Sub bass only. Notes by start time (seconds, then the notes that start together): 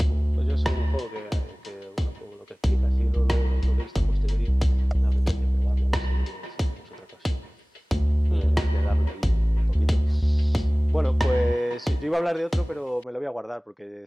Already playing: D2
2.64 C2
3.16 C2
3.62 C2
3.96 G1
4.47 C2
4.94 C2
7.91 D2
8.43 D2
8.90 D2
9.23 A1
9.75 D2
10.22 D2